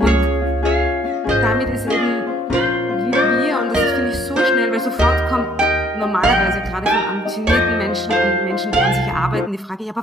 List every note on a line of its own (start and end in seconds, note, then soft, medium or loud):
0.00 0.83 C#2 medium
0.00 0.41 C#4 medium
0.00 0.40 F4 medium
0.00 0.40 G#4 medium
0.07 0.62 G#4 medium
0.07 0.65 C#5 medium
0.41 0.62 C#4 soft
0.41 0.62 F4 soft
0.63 1.03 C#4 medium
0.63 1.03 F4 medium
0.63 1.03 G#4 medium
0.63 1.23 C#5 medium
0.63 1.13 F5 medium
1.04 1.24 C#4 soft
1.04 1.25 F4 soft
1.13 1.28 D#5 medium
1.24 1.52 G#1 medium
1.24 1.87 C#4 medium
1.24 1.87 F4 medium
1.24 1.86 G#4 medium
1.24 1.90 C5 medium
1.29 1.86 C5 medium
1.29 1.91 D#5 medium
1.66 1.80 G#1 medium
1.87 2.27 C#4 medium
1.87 2.27 F4 medium
1.87 2.27 G#4 medium
1.87 2.36 C#5 medium
1.92 2.37 G#4 medium
2.27 2.49 C#4 soft
2.27 2.49 F4 soft
2.27 2.50 C5 soft
2.50 3.31 A#1 loud
2.50 2.89 C#4 medium
2.50 2.89 F4 medium
2.50 2.89 A#4 medium
2.50 2.88 C5 medium
2.50 3.14 C5 medium
2.54 3.10 F4 medium
2.89 3.12 C#4 soft
2.89 3.12 F4 soft
2.89 3.12 C5 medium
3.12 3.52 C#4 medium
3.12 3.52 F4 medium
3.12 3.51 A#4 medium
3.12 3.51 C5 medium
3.12 3.72 C5 medium
3.12 3.62 D#5 medium
3.52 3.75 C#4 soft
3.52 3.75 F4 medium
3.52 3.74 C5 medium
3.62 3.74 C#5 medium
3.74 4.00 F2 medium
3.74 4.35 C#4 medium
3.74 4.35 F4 medium
3.74 4.36 A#4 soft
3.74 4.33 A#4 medium
3.74 4.38 C#5 loud
4.13 4.28 F2 medium
4.36 4.76 C#4 medium
4.36 4.75 F4 medium
4.36 4.85 F4 medium
4.36 4.75 A#4 medium
4.36 4.83 C5 medium
4.36 4.74 C5 medium
4.75 4.98 C#4 soft
4.75 4.98 F4 soft
4.75 4.98 C5 medium
4.98 5.79 D#2 medium
4.98 5.38 D#4 medium
4.98 5.37 G4 medium
4.98 5.38 A#4 medium
4.98 5.58 A#4 medium
4.98 5.61 D#5 medium
4.98 5.36 D#5 medium
5.37 5.60 D#4 soft
5.37 5.60 G4 soft
5.37 5.60 D#5 medium
5.59 6.00 D#4 medium
5.59 6.00 G4 medium
5.59 6.00 A#4 medium
5.59 6.00 D#5 medium
5.59 6.20 D#5 medium
5.59 6.22 G5 loud
6.01 6.23 D#4 soft
6.01 6.22 G4 medium
6.01 6.23 D#5 medium
6.23 6.49 A#1 loud
6.23 6.85 D#4 soft
6.23 6.85 G4 medium
6.23 6.84 A#4 medium
6.23 6.86 D#5 medium
6.23 6.82 D#5 medium
6.23 6.85 G5 loud
6.63 6.78 A#1 medium
6.85 7.25 D#4 medium
6.85 7.25 G4 medium
6.85 7.25 A#4 medium
6.85 7.24 D#5 medium
6.85 7.45 G5 medium
6.85 7.49 A#5 loud
7.25 7.47 D#4 soft
7.25 7.48 G4 medium
7.25 7.48 D#5 medium
7.47 8.28 F2 medium
7.47 7.87 D#4 medium
7.47 7.88 F4 medium
7.47 7.87 A4 medium
7.47 7.86 C5 medium
7.47 8.06 C5 medium
7.47 8.11 D#5 loud
7.87 8.08 D#4 soft
7.87 8.09 F4 soft
7.87 8.10 C5 soft
8.09 8.49 D#4 medium
8.09 8.49 F4 medium
8.09 8.49 A4 medium
8.09 8.49 C5 loud
8.09 8.69 C5 medium
8.09 8.73 F5 medium
8.50 8.71 D#4 soft
8.50 8.72 F4 medium
8.50 8.72 C5 medium
8.72 8.98 C2 medium
8.72 9.33 D#4 medium
8.72 9.34 F4 medium
8.72 9.32 A4 medium
8.72 9.34 C5 medium
8.72 9.48 F5 medium
8.72 9.48 A5 loud
9.11 9.26 C2 medium
9.34 9.48 D#4 medium
9.34 9.48 F4 medium
9.34 9.48 A4 medium
9.34 9.48 C5 medium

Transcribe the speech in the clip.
Und damit ist eben wir, und das ist, finde ich, so schnell, weil sofort kommt normalerweise gerade von ambitionierten Menschen und Menschen, die an sich arbeiten, die Frage, ja, aber